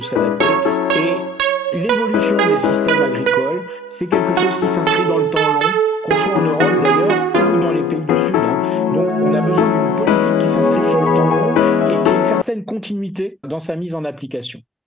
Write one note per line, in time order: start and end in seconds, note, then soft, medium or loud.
0.00 0.43 B4 loud
0.15 0.30 G#3 medium
0.15 0.30 D4 medium
0.15 0.31 E4 medium
0.15 0.31 B4 medium
0.40 0.55 F#3 medium
0.40 0.55 C#4 medium
0.40 0.55 E4 medium
0.40 0.55 A4 medium
0.40 0.89 C#5 loud
0.65 1.23 F#3 medium
0.65 1.23 C#4 medium
0.65 1.23 E4 medium
0.65 1.23 A4 medium
0.90 1.39 C#5 loud
1.40 1.86 C#5 loud
1.89 2.35 B4 medium
2.14 2.54 G#3 medium
2.14 2.54 C#4 medium
2.14 2.54 E4 medium
2.14 2.54 B4 medium
2.39 2.90 G#4 medium
2.63 3.21 G#3 medium
2.63 3.21 C#4 medium
2.63 3.21 E4 medium
2.63 3.21 B4 medium
2.88 3.25 B4 medium
3.26 3.97 B4 medium
4.12 4.52 F#3 medium
4.12 4.52 C#4 medium
4.12 4.53 E4 medium
4.12 4.53 A4 medium
4.37 4.88 F#4 medium
4.62 5.19 F#3 medium
4.62 5.19 C#4 medium
4.62 5.20 E4 medium
4.62 5.20 A4 medium
4.87 5.35 A4 loud
5.36 5.60 A4 loud
5.61 6.12 A4 loud
6.10 6.25 F#3 medium
6.10 6.25 C#4 medium
6.10 6.26 E4 medium
6.10 6.62 G#4 loud
6.10 6.26 A4 medium
6.35 6.50 E3 medium
6.35 6.50 B3 medium
6.35 6.50 D4 medium
6.35 6.50 G#4 medium
6.60 7.18 E3 medium
6.60 7.18 B3 medium
6.60 7.18 D4 medium
6.60 6.86 F#4 medium
6.60 7.18 G#4 medium
6.85 7.08 G#4 medium
7.10 7.35 F#4 medium
7.34 7.94 F3 medium
7.34 7.95 B3 medium
7.34 7.95 C#4 medium
7.34 8.05 F4 medium
7.34 7.95 G#4 medium
8.09 8.24 F3 medium
8.09 8.24 B3 medium
8.09 8.24 C#4 medium
8.09 8.24 G#4 medium
8.33 12.42 E3 medium
8.33 8.91 F#3 medium
8.33 10.06 A3 medium
8.33 8.91 C#4 medium
8.33 8.91 E4 medium
8.33 10.06 F#4 medium
8.33 8.92 A4 medium
8.33 10.06 C#5 medium
9.57 10.01 F#3 medium
9.57 10.01 C#4 medium
9.57 10.01 E4 medium
9.57 10.01 A4 medium
10.07 10.87 G#3 medium
10.07 12.04 B3 medium
10.07 10.87 C#4 medium
10.07 10.87 E4 medium
10.07 12.04 G#4 medium
10.07 10.87 B4 loud
10.07 12.04 C#5 medium
11.06 11.29 B5 medium
11.31 11.77 G#5 medium
11.56 11.99 G#3 medium
11.56 11.99 C#4 medium
11.56 11.99 E4 medium
11.56 11.99 B4 loud
11.81 12.27 E5 medium
12.05 12.42 F#3 medium
12.05 12.42 A3 medium
12.05 12.42 C#4 medium
12.05 12.42 E4 medium
12.05 12.42 F#4 medium
12.05 12.42 A4 loud
12.05 12.42 C#5 medium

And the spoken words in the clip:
s'adapter. Et l'évolution des systèmes agricoles, c'est quelque chose qui s'inscrit dans le temps long, qu'on soit en Europe d'ailleurs ou dans les pays du Sud. Hein. Donc on a besoin d'une politique qui s'inscrive sur le temps long et qui ait une certaine continuité dans sa mise en application.